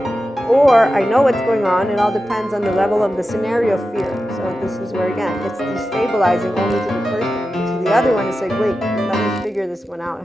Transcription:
0.05 0.24 A#2 medium
0.05 0.24 A#5 medium
0.37 0.52 C3 medium
0.37 0.56 G#5 medium
0.52 0.68 C#3 medium
0.68 0.83 D#3 medium
0.68 0.88 G5 medium
0.84 1.00 C#3 medium
1.00 1.16 C3 medium
1.00 1.20 F5 medium
1.16 1.32 A#2 medium
1.33 1.48 C3 medium
1.33 1.53 E5 medium
1.49 1.64 C#3 medium
1.65 1.80 C3 medium
1.65 1.85 F5 medium
1.81 2.60 A#2 medium
1.97 2.18 G5 medium
2.30 2.50 C6 medium
2.62 2.83 G#2 medium
2.62 4.90 F5 medium
2.96 3.16 C3 medium
3.29 3.49 A#2 medium
3.62 3.83 G#2 medium
3.95 4.11 C3 medium
4.12 4.28 A#2 medium
4.29 4.44 G#2 medium
4.44 4.60 C3 medium
4.61 4.82 A#2 medium
4.94 5.10 G#2 medium
5.11 5.26 G2 medium
5.27 5.47 G#2 medium
5.27 5.43 C5 medium
5.43 5.59 C#5 medium
5.59 5.80 C#3 medium
5.59 5.75 D#5 medium
5.76 5.92 F5 medium
5.92 6.12 C3 medium
5.92 6.08 G5 medium
6.08 6.24 F5 medium
6.24 6.45 A#2 medium
6.24 6.40 D#5 medium
6.41 6.56 C#5 medium
6.57 6.77 G#2 medium
6.57 6.71 C5 medium
6.73 6.89 C5 medium
6.89 7.09 A#2 medium
6.89 7.05 C#5 medium
7.05 7.21 D#5 medium
7.21 7.41 C3 medium
7.21 7.83 F5 medium
7.53 7.73 F3 medium
7.86 8.01 E3 loud
7.86 8.48 E5 medium
8.02 8.17 D3 medium
8.17 8.37 C3 medium
8.50 8.70 A#2 medium
8.50 8.70 D5 medium
8.81 9.01 A2 medium
8.81 8.97 E5 medium
8.97 9.13 D5 medium
9.13 9.33 G#2 loud
9.13 9.33 C5 medium

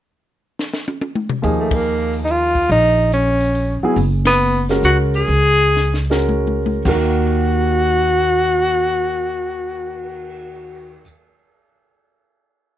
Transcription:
0.59 snare medium
0.74 snare medium
0.88 high tom medium
1.01 high tom medium
1.15 mid tom medium
1.29 floor tom medium
1.42 2.67 D#2 medium
1.42 2.61 F3 medium
1.42 2.62 A#3 medium
1.42 2.62 D#4 medium
1.42 2.62 G#4 medium
1.42 open hi-hat soft
1.60 1.77 A3 medium
1.71 kick medium
1.71 ride medium
1.76 2.16 A#3 medium
2.13 open hi-hat soft
2.25 2.32 D#4 medium
2.25 closed hi-hat soft
2.30 2.71 F4 loud
2.55 kick soft
2.55 open hi-hat soft
2.69 3.78 A#1 medium
2.69 3.10 D#4 loud
2.69 open hi-hat soft
3.12 3.79 C#4 medium
3.12 closed hi-hat soft
3.40 open hi-hat soft
3.55 open hi-hat soft
3.82 3.96 F#3 medium
3.82 3.96 B3 medium
3.82 3.96 E4 medium
3.82 3.97 G#4 medium
3.82 muted upright bass stroke soft
3.96 4.79 F#1 medium
3.96 open hi-hat soft
4.25 4.66 B3 medium
4.25 snare medium
4.25 ride medium
4.69 5.26 G#3 medium
4.69 5.27 C#4 medium
4.69 5.27 F#4 medium
4.69 5.27 A#4 medium
4.69 snare soft
4.69 open hi-hat soft
4.83 5.25 C#2 medium
4.83 4.98 F#4 medium
4.83 closed hi-hat medium
5.14 6.08 G#4 loud
5.14 open hi-hat soft
5.28 6.81 C#2 medium
5.28 open hi-hat soft
5.76 snare soft
5.94 snare soft
6.10 6.81 G#3 medium
6.10 6.82 C#4 medium
6.10 6.82 F#4 soft
6.10 6.82 A#4 medium
6.10 snare medium
6.29 mid tom medium
6.47 mid tom medium
6.66 mid tom medium
6.85 10.96 D#2 medium
6.85 11.00 D#2 medium
6.85 11.01 D#3 medium
6.85 11.02 A#3 medium
6.85 10.98 F#4 medium
6.85 11.02 F#4 medium
6.85 11.04 A#4 medium
6.85 kick medium
6.85 crash medium
7.26 cymbal swell soft

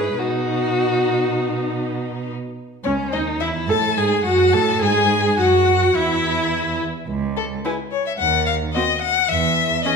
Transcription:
0.00 0.18 G#2 medium
0.00 0.18 E4 soft
0.00 0.19 G#4 soft
0.00 0.20 B4 medium
0.18 2.32 B2 soft
0.18 2.32 D#4 soft
0.18 2.24 D#4 medium
0.18 1.98 F#4 medium
2.84 3.14 C#2 soft
2.84 2.93 C#4 medium
2.84 3.15 C#4 medium
2.84 2.92 C#5 medium
3.12 3.42 D#2 soft
3.12 3.40 D#4 soft
3.12 3.44 D#4 medium
3.12 3.21 D#5 medium
3.40 3.71 E2 medium
3.40 3.49 E4 medium
3.40 3.71 E4 medium
3.40 3.48 E5 medium
3.69 3.99 A2 medium
3.69 3.77 A4 medium
3.69 3.99 A4 medium
3.69 3.99 A5 medium
3.97 4.25 G#2 medium
3.97 4.25 G#4 medium
3.97 4.24 G#5 medium
4.24 4.55 F#2 medium
4.24 4.55 F#4 medium
4.24 4.56 F#4 medium
4.24 4.54 F#5 medium
4.53 4.83 A2 medium
4.53 4.83 A4 medium
4.53 4.81 A4 medium
4.53 4.81 A5 medium
4.81 5.38 G#2 medium
4.81 5.39 G#4 medium
4.81 5.38 G#4 medium
4.81 5.37 G#5 medium
5.38 5.94 F#2 medium
5.38 5.95 F#4 medium
5.38 5.97 F#4 medium
5.38 5.96 F#5 medium
5.95 6.79 E2 medium
5.95 6.79 E4 medium
5.95 6.81 E4 medium
5.95 6.80 E5 medium
7.08 7.55 C#2 medium
7.37 7.45 A4 medium
7.65 7.73 E4 medium
7.65 7.73 G#4 medium
7.65 7.73 B4 medium
7.91 8.05 C#5 medium
8.07 8.12 E5 medium
8.19 8.65 D#2 medium
8.19 8.46 F#5 medium
8.46 8.54 F5 medium
8.74 8.84 C4 medium
8.74 8.83 F#4 medium
8.74 9.01 D#5 medium
9.02 9.30 F#5 medium
9.29 9.75 E2 medium
9.29 9.84 E5 medium
9.85 9.93 C#4 medium
9.85 9.94 G#4 medium
9.85 9.96 D#5 medium

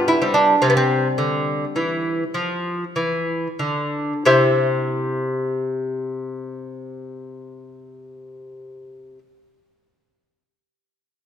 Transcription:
0.00 0.14 G2 soft
0.00 0.59 B3 soft
0.08 0.22 E4 medium
0.22 0.54 G3 soft
0.22 0.35 C4 soft
0.34 0.61 D4 medium
0.62 1.07 C3 medium
0.62 4.21 G3 soft
0.62 0.69 C4 medium
0.70 0.76 B3 medium
0.77 3.22 C4 medium
1.18 1.64 D3 soft
1.76 2.23 E3 soft
2.34 2.83 F3 soft
2.96 3.47 E3 soft
3.59 4.12 D3 soft
4.25 9.18 C3 medium
4.25 9.18 E4 soft
4.25 9.18 G4 soft
4.25 9.19 C5 soft
4.25 9.19 E5 soft

